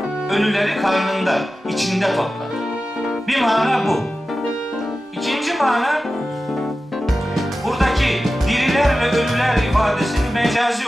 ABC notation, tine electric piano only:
X:1
M:4/4
L:1/16
Q:"Swing" 1/4=136
K:Dphr
V:1 name="Tine electric piano"
z2 [A,CD^FA] z3 [A,CDFA] [A,CDFc] z2 [A,CDFA] [A,CDFc] z2 [A,CDFA] [A,CDFc] | z2 [B,DFAB] z3 [B,DFAc] [B,DFAB] z2 [B,DFAB] [B,DFAB] z2 [B,DFAc] [B,DFAB] | z2 [B,DEGB] z3 [B,DEGB] [B,DEGB] z2 [B,DEGc] [B,DEGA] z2 [B,DEGB] [B,DEGB] | z2 [A,CEFA] z3 [A,CEFG] [A,CEFG] z2 [A,CD^FA] [A,CDFA] z2 [A,CDFc] [A,CDFA] |
z2 [B,DFGB] z3 [B,DFGA] [B,DFGA] z2 [B,DFGc] [B,DFGc] z2 [B,DFGA] [B,DFGB] | z2 [B,CEGB] z3 [B,CEGA] [B,CEGc] z2 [=B,DFG=B] [B,DFGB] z2 [B,DFGA] [B,DFGd] |]
V:2 name="Tine electric piano" clef=bass
D,6 z8 z2 | B,,6 z8 z2 | E,6 z8 z2 | z8 D,6 z2 |
G,,6 z8 z2 | E,6 z2 G,,6 z2 |]